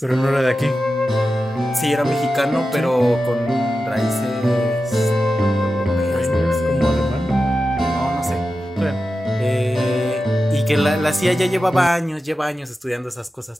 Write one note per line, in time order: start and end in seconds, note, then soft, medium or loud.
0.10 0.55 C3 soft
0.10 0.56 C3 medium
0.10 1.52 C5 medium
0.59 1.04 B2 soft
0.59 1.04 B2 medium
1.08 1.52 A2 medium
1.08 1.52 A2 soft
1.08 1.78 E4 soft
1.08 1.78 G4 soft
1.56 2.01 B2 medium
1.56 2.01 B2 soft
1.56 2.03 G5 medium
2.03 2.49 C3 medium
2.03 2.48 C3 soft
2.03 2.97 D4 soft
2.03 2.97 A4 soft
2.03 2.51 F5 medium
2.51 2.97 C4 medium
2.51 2.96 C4 soft
2.51 2.99 E5 medium
3.00 3.45 B2 medium
3.00 3.44 B2 soft
3.00 3.48 D5 medium
3.46 3.92 C3 medium
3.46 3.92 C3 soft
3.46 3.96 F5 medium
3.95 4.40 A2 medium
3.95 4.40 A2 soft
3.95 4.65 D4 soft
3.95 4.66 G4 soft
3.95 4.42 E5 medium
4.43 4.88 B2 medium
4.43 4.88 B2 soft
4.43 4.90 D5 medium
4.91 5.36 A2 medium
4.91 5.35 A2 soft
4.91 5.83 C4 soft
4.91 5.83 E4 soft
4.91 5.83 A4 soft
4.91 5.84 C5 medium
5.39 5.83 G2 medium
5.39 5.82 G2 soft
5.86 6.30 F2 medium
5.86 6.30 F2 soft
5.86 7.07 C5 medium
6.33 6.78 E2 medium
6.33 6.78 E2 soft
6.81 7.26 D2 medium
6.81 7.26 D2 soft
6.81 7.51 C4 soft
6.81 7.51 F4 soft
6.81 7.52 A4 soft
7.30 7.75 C2 medium
7.30 7.75 C2 soft
7.30 7.80 G5 medium
7.77 8.23 E2 medium
7.77 8.23 E2 soft
7.77 8.49 C4 soft
7.77 8.49 F4 soft
7.77 8.50 A4 soft
7.77 8.48 F5 medium
8.27 8.73 F2 medium
8.27 8.72 F2 soft
8.76 9.22 G2 medium
8.76 9.22 G2 soft
8.76 9.77 E5 medium
9.25 9.71 A2 soft
9.25 9.72 A2 medium
9.75 10.21 B2 soft
9.75 10.22 B2 soft
9.75 10.11 C4 soft
9.75 10.11 D4 soft
9.75 10.47 G4 soft
9.75 11.24 D5 medium
10.25 10.71 A2 soft
10.25 10.71 A2 medium
10.74 11.20 G2 soft
10.74 11.21 G2 medium
10.74 11.69 B3 soft
10.74 11.70 D4 soft
10.74 11.70 G4 soft
11.23 11.69 B2 soft
11.23 11.70 B2 medium
11.73 11.87 C3 soft
11.73 11.87 C3 medium
11.73 11.87 C5 medium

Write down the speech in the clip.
Pero él no era de aquí. sí, era mexicano, pero con raíces europeas. Wenger, No, sé. como alemán. no, no sé. Bueno. Eh, y que la, la CIA ya llevaba años, lleva años estudiando esas cosas.